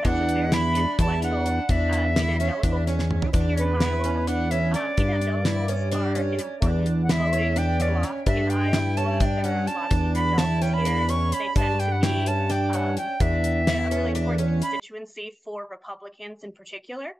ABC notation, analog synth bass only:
X:1
M:7/8
L:1/8
Q:1/4=128
K:Edor
V:1 name="Analog synth bass" clef=bass
E,,4 E,,3 | E,,4 E,,3 | E,,6- E,, | G,,6- G,, |
E,,6- E,, | G,,6- G,, | E,,6- E,, | G,,6- G,, |
E,,6- E,, |]